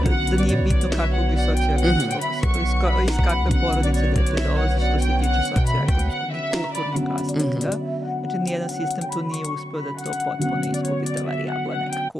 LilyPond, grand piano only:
\new Staff \with { instrumentName = "Grand piano" } { \clef bass \time 4/4 \key b \minor \tempo 4 = 139 <d fis b cis'>1~ | <d fis b cis'>1 | <d fis b cis'>1~ | <d fis b cis'>1 |
<d fis b cis'>1~ | <d fis b cis'>1 | <d fis b cis'>1 | }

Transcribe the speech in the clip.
da nije bitno kakvog je socioekonomskog, mm -hmm. iz, iz kakve porodice dete dolazi što se tiče socioekonomskog i kulturnog aspekta. Mm -hmm Znači, nijedan sistem tu nije uspeo da to potpuno izgubi, ta varijabla nekako